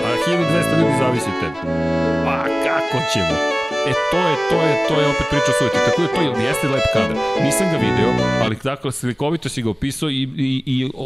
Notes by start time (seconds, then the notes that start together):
0.00 C#4 E4 A4 B4
0.20 B4 D5
0.31 D5 F#5
0.39 A1 C#5 E5
0.80 C#4 E4 A4
1.13 F#4 A4
1.21 C#4 E4 F#4 A4
1.54 C#4 E4
1.62 E2 C#4 E4
2.03 C#4 E4 A4
2.45 C#4 E4 G#4 A4
2.88 A4 E5
3.30 D4 F#4 A4 D5
3.51 A4 C#5
3.70 D4 F#4 A4 D5
3.91 D5
3.95 B4
4.12 A4 C#5
4.34 G4 B4
4.51 C#4 E4 A4
4.56 E4
4.84 D5
4.90 C#4 E4 A4 B4 C#5
4.96 A4
5.30 D5
5.34 B4
5.73 B3 D4 F#4 B4 D5
5.93 G4 B4
6.12 B3 D4 F#4 A4
6.33 G4 B4
6.52 A4 C#5
6.74 C#5 E5
6.95 A3 C#4 E4 A4 C#5
7.15 G4 B4
7.35 A3 C#4 E4 G#4
7.77 B1 A4
7.82 F#4
8.17 B3 D4 F#4 D5
8.22 B4
8.41 A4 C#5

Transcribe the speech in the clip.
A 1200 ljudi zavisi od tebe. Pa kako ćemo? E, to je, to je, to je opet priča o sujeti. Tako da to je, da. jeste lep kadar. Nisam ga video, ali dakle, slikovito si ga opisao i, i, i